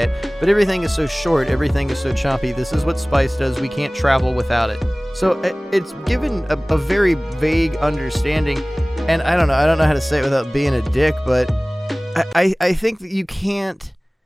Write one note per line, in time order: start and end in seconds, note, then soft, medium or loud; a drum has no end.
0.00 0.83 D1 loud
0.00 1.46 C#3 medium
0.00 1.43 F#3 medium
0.00 1.44 A3 medium
0.00 1.47 E4 medium
0.00 1.80 A4 medium
0.00 2.70 A4 medium
0.00 2.70 F#5 medium
0.00 2.70 A5 medium
0.00 6.03 C#6 medium
0.00 kick loud
0.00 closed hi-hat soft
0.04 0.68 C#5 loud
0.23 snare loud
0.23 closed hi-hat medium
0.43 closed hi-hat medium
0.65 1.10 E5 loud
0.65 closed hi-hat medium
0.85 1.46 D1 loud
0.85 kick medium
0.85 closed hi-hat medium
1.07 1.64 D5 loud
1.07 closed hi-hat medium
1.27 closed hi-hat medium
1.48 2.08 D2 loud
1.48 2.73 F#3 medium
1.48 2.74 A3 soft
1.48 2.74 C#4 soft
1.48 2.75 E4 medium
1.48 kick medium
1.48 closed hi-hat soft
1.69 kick loud
1.89 2.70 C#5 loud
1.89 snare loud
1.89 closed hi-hat medium
2.11 2.71 D1 loud
2.11 kick medium
2.11 closed hi-hat soft
2.31 snare medium
2.31 closed hi-hat medium
2.71 3.13 C#2 loud
2.71 5.18 E3 medium
2.71 5.19 G#3 medium
2.71 5.21 B4 medium
2.71 5.21 D#5 medium
2.71 12.33 D#6 medium
2.71 kick loud
2.71 closed hi-hat medium
2.75 5.21 B3 medium
2.75 5.22 D#4 medium
2.75 5.27 B4 loud
2.95 closed hi-hat soft
3.15 3.55 C#2 loud
3.15 kick loud
3.15 closed hi-hat medium
3.36 closed hi-hat soft
3.57 5.61 G#3 medium
3.57 snare loud
3.57 closed hi-hat medium
3.77 closed hi-hat medium
3.98 4.19 C#2 loud
3.98 closed hi-hat medium
4.18 4.79 C#2 medium
4.18 kick medium
4.18 closed hi-hat medium
4.40 closed hi-hat medium
4.61 closed hi-hat soft
4.82 5.24 D#1 loud
4.82 kick medium
4.82 closed hi-hat soft
5.23 6.07 G3 medium
5.23 6.07 A#3 medium
5.23 6.08 C#4 medium
5.23 6.08 D#4 medium
5.23 5.73 G4 loud
5.65 6.45 C#5 medium
5.72 5.82 G#4 medium
5.81 5.91 G4 medium
5.90 6.01 E4 medium
5.99 6.10 G4 medium
6.04 6.67 G#1 loud
6.04 8.93 F#3 medium
6.04 8.94 G#3 medium
6.04 8.96 G#4 medium
6.04 8.96 F#5 medium
6.04 8.96 G#5 medium
6.04 kick loud
6.04 closed hi-hat medium
6.08 8.95 B3 medium
6.08 8.97 D#4 medium
6.08 6.43 G#4 loud
6.29 closed hi-hat soft
6.49 closed hi-hat medium
6.69 7.49 G#1 loud
6.69 7.35 A#4 loud
6.69 kick loud
6.69 closed hi-hat soft
6.90 snare loud
6.90 closed hi-hat medium
7.11 closed hi-hat medium
7.32 7.76 B4 loud
7.32 closed hi-hat medium
7.52 8.13 G#1 loud
7.52 kick medium
7.52 closed hi-hat medium
7.74 8.37 A#4 medium
7.74 9.36 D#5 medium
7.74 closed hi-hat medium
7.94 closed hi-hat medium
8.15 8.75 G#1 loud
8.15 kick medium
8.15 closed hi-hat soft
8.36 8.95 A#4 loud
8.36 kick medium
8.56 snare loud
8.56 closed hi-hat medium
8.78 9.38 C#2 loud
8.78 kick medium
8.78 closed hi-hat soft
8.96 12.26 E3 medium
8.96 12.28 G#3 medium
8.96 12.33 B4 medium
8.96 12.33 D#5 medium
8.96 10.64 C#6 medium
8.96 snare medium
8.96 closed hi-hat medium
9.00 12.29 B3 medium
9.00 12.30 D#4 medium
9.00 9.43 B4 medium
9.40 9.80 C#2 loud
9.40 10.81 C#5 loud
9.40 kick loud
9.40 closed hi-hat medium
9.62 closed hi-hat soft
9.81 10.22 C#2 loud
9.81 kick loud
9.81 closed hi-hat medium
10.02 closed hi-hat soft
10.24 snare loud
10.24 closed hi-hat medium
10.44 closed hi-hat medium
10.65 10.85 C#2 loud
10.65 12.33 B5 medium
10.65 12.33 C#6 medium
10.65 closed hi-hat medium
10.85 11.46 C#2 medium
10.85 kick medium
10.85 closed hi-hat medium
11.07 11.46 D#5 loud
11.07 closed hi-hat medium
11.27 closed hi-hat medium
11.48 12.33 G#2 loud
11.48 11.93 D#5 loud
11.48 kick loud
11.48 closed hi-hat soft
11.89 12.33 B4 loud
11.89 snare loud
11.89 closed hi-hat medium
12.12 closed hi-hat soft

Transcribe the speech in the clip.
it, but everything is so short, everything is so choppy. This is what Spice does. We can't travel without it. So it's given a, a very vague understanding, and I don't know. I don't know how to say it without being a dick, but I I, I think that you can't